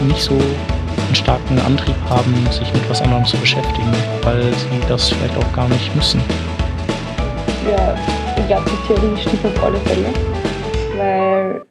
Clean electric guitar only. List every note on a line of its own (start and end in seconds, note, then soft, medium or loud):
0.00 0.59 A4 medium
2.46 2.90 D5 medium
2.93 3.05 F#5 medium
3.07 3.23 F#5 medium
3.24 3.51 B5 loud
3.54 3.83 A5 loud
3.86 3.95 E5 medium
3.98 4.16 E5 medium
4.16 4.25 D5 medium
4.26 4.43 C5 medium
4.46 5.28 B4 medium
7.18 7.67 D5 loud
7.65 7.76 E5 loud
7.78 7.96 E5 medium
7.96 8.24 G#5 loud
8.26 8.37 F#5 loud
8.38 8.54 E5 medium
8.56 8.67 D5 loud
8.68 8.96 C#5 loud
8.97 9.15 D5 medium
9.15 9.43 B4 medium
9.45 9.57 B4 loud
9.58 9.75 C#5 loud
9.75 10.05 B4 loud
10.06 10.33 A4 medium
10.34 10.63 G4 medium
10.63 10.93 A4 medium
10.91 11.19 B4 loud
11.19 11.33 C#5 medium
11.33 11.63 D5 medium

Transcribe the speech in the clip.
nicht so einen starken Antrieb haben, sich mit was anderem zu beschäftigen, weil sie das vielleicht auch gar nicht müssen. Ja, ich glaube, die Theorie stimmt auf alle Fälle. Weil,